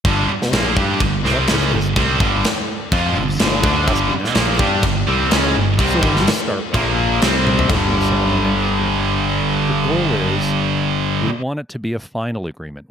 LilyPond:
<<
  \new Staff \with { instrumentName = "Distorted electric guitar" } { \clef bass \time 4/4 \key c \major \tempo 4 = 126 <g, d g>8 r8 <bes, f bes>8 <g d' g'>8 <g, d>8 <c g c'>8 <cis aes cis'>8 <g, d>8 | <c g c'>8 <g, d g>8 r4 <f c' f'>8 <g, d>8 <g, d g>8 <d a d'>8 | <g, d g>8 r8 <bes, f bes>8 <g d' g'>8 <g, d>8 <c g c'>8 <cis aes cis'>8 <g, d>8 | <c g c'>8 <g, d g>8 r4 <bes, f bes>4 <c g c'>4 |
<g, d g>1~ | <g, d g>1 | }
  \new Staff \with { instrumentName = "Distorted electric guitar" } { \clef bass \time 4/4 \key c \major <g, d g>8 r8 <bes, f bes>8 <g d' g'>8 <g, d>8 <c g c'>8 <cis aes cis'>8 <g, d>8 | <c g c'>8 <g, d g>8 r4 <f c' f'>8 <g, d>8 <g, d g>8 <d a d'>8 | <g, d g>8 r8 <bes, f bes>8 <g d' g'>8 <g, d>8 <c g c'>8 <cis aes cis'>8 <g, d>8 | <c g c'>8 <g, d g>8 r4 <bes, f bes>4 <c g c'>4 |
<g, d g>1~ | <g, d g>1 | }
  \new Staff \with { instrumentName = "Overdriven electric guitar" } { \clef bass \time 4/4 \key c \major r1 | r1 | <g, d g>8 r8 <bes, f bes>8 <g d' g'>8 <g, d>8 <c g c'>8 <cis aes cis'>8 <g, d>8 | <c g c'>8 <g, d g>8 r4 <bes, f bes>4 <c g c'>4 |
<g, d g>1~ | <g, d g>1 | }
  \new Staff \with { instrumentName = "Picked electric bass" } { \clef bass \time 4/4 \key c \major g,,8 r8 bes,,8 g,8 g,,8 c,8 cis,8 g,,8 | c,8 g,,8 r4 f,8 g,,8 g,,8 d,8 | g,,8 r8 bes,,8 g,8 g,,8 c,8 cis,8 g,,8 | c,8 g,,8 r4 bes,,4 c,4 |
g,,1~ | g,,1 | }
  \new DrumStaff \with { instrumentName = "Drums" } \drummode { \time 4/4 <cymc bd>8. sn16 <cymc sn>8 bd8 <cymc bd>8 sn8 <cymc sn>4 | <cymc bd>8 bd8 <cymc sn>4 <cymc bd>4 <cymc sn>8 bd8 | <cymc bd>8. sn16 <cymc sn>8 bd8 <cymc bd>4 <cymc sn>4 | <cymc bd>8 bd16 sn16 <cymc sn>4 <cymc bd>4 <cymc sn>8 tommh16 tomfh16 |
<cymc bd tomfh>4 r4 r4 r4 | r4 r4 r4 r4 | }
>>